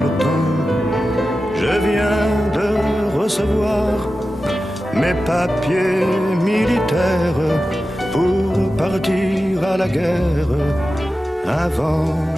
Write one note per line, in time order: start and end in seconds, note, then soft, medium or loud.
0.00 1.15 G1 medium
0.00 1.16 G2 medium
0.00 0.18 B3 medium
0.00 0.10 E4 medium
0.00 0.22 D5 loud
0.10 0.30 E4 medium
0.19 0.41 E3 medium
0.19 0.69 C5 loud
0.34 0.53 E4 medium
0.47 0.66 B3 medium
0.59 0.78 E4 medium
0.68 0.90 E3 medium
0.68 0.94 B4 loud
0.82 1.02 E4 medium
0.93 1.15 B3 medium
0.93 1.19 A4 loud
1.07 1.20 E4 medium
1.18 2.20 C2 medium
1.18 1.69 C5 loud
1.31 1.52 E4 medium
1.45 1.65 A3 medium
1.57 1.78 E4 medium
1.68 1.91 E3 medium
1.68 2.22 F#5 loud
1.82 2.04 E4 medium
1.96 2.18 A3 medium
2.10 2.23 E4 medium
2.21 2.76 C#2 medium
2.21 2.74 E5 medium
2.37 2.59 G4 medium
2.50 2.72 A3 medium
2.64 2.78 G4 medium
2.75 3.86 D2 medium
2.75 3.33 E5 medium
2.92 3.14 G4 soft
3.05 3.28 B3 soft
3.19 3.42 G4 medium
3.31 3.56 G3 medium
3.31 3.87 D5 medium
3.47 3.70 G4 medium
3.62 3.84 B3 medium
3.75 3.89 G4 medium
3.87 4.43 D2 medium
3.87 4.44 C5 medium
4.04 4.26 A4 medium
4.19 4.40 A3 soft
4.32 4.45 A4 soft
4.43 5.99 G1 medium
4.43 5.99 G2 medium
4.43 4.98 D5 loud
4.96 5.47 D3 medium
4.96 5.47 B3 medium
4.96 5.48 G4 medium
4.96 5.50 E5 loud
5.48 5.99 D3 medium
5.48 5.99 B3 medium
5.48 5.99 G4 medium
5.48 6.02 D5 loud
6.01 7.47 A1 medium
6.01 7.47 A2 medium
6.01 6.64 C5 loud
6.53 6.98 F#3 medium
6.53 6.99 A3 medium
6.53 6.99 F#4 medium
6.65 6.77 B4 loud
6.76 7.02 A4 loud
7.00 7.47 F#3 medium
7.00 7.47 A3 medium
7.00 7.48 F#4 medium
7.00 7.50 C5 loud
7.46 8.47 B0 medium
7.46 8.00 D5 loud
7.51 8.50 B1 medium
7.99 8.49 G3 medium
7.99 8.49 D4 medium
7.99 8.49 B4 medium
7.99 8.52 F#5 loud
8.50 9.04 C1 medium
8.50 9.04 C2 medium
8.50 9.02 G3 soft
8.50 9.02 C4 soft
8.50 9.02 G4 soft
8.50 8.78 E5 medium
8.77 8.91 D5 medium
8.90 9.04 F#5 medium
9.03 10.06 D1 medium
9.03 10.08 D2 medium
9.03 9.58 E5 medium
9.56 10.07 G3 soft
9.56 10.07 B3 soft
9.56 10.08 G4 soft
9.56 10.10 D5 medium
10.08 10.61 D1 soft
10.08 10.61 D2 medium
10.08 10.58 F#3 soft
10.08 10.59 D4 soft
10.08 10.59 A4 soft
10.08 10.61 C5 medium
10.59 11.08 G1 medium
10.59 11.08 G2 medium
10.59 11.08 D5 medium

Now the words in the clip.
le temps. Je viens de recevoir mes papiers militaires pour partir à la guerre avant